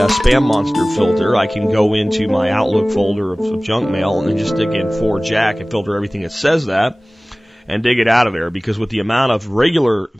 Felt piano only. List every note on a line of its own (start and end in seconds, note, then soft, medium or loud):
0.31 0.73 D3 medium
0.31 0.72 D4 medium
0.75 0.92 E3 medium
0.75 0.92 E4 medium
0.97 1.14 A3 medium
0.97 1.13 A4 loud
1.19 1.36 G#3 medium
1.19 1.35 G#4 medium
1.62 1.80 A3 medium
1.62 1.79 A4 medium
2.06 2.23 A3 medium
2.06 2.23 A4 medium
2.28 2.45 C4 medium
2.28 2.45 C5 medium
2.50 2.67 C4 medium
2.50 2.67 C5 medium
2.72 2.89 A3 medium
2.72 2.89 A4 loud
2.94 3.11 G#3 medium
2.94 3.11 G#4 medium
3.38 3.55 A3 medium
3.38 3.54 A4 medium
3.82 4.23 D3 medium
3.82 4.23 D4 medium
4.25 4.42 E3 medium
4.25 4.42 E4 medium
4.47 5.75 E3 medium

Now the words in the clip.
uh, spam monster filter. I can go into my Outlook folder of, of junk mail and then just stick in for Jack and filter everything that says that and dig it out of there because with the amount of regular,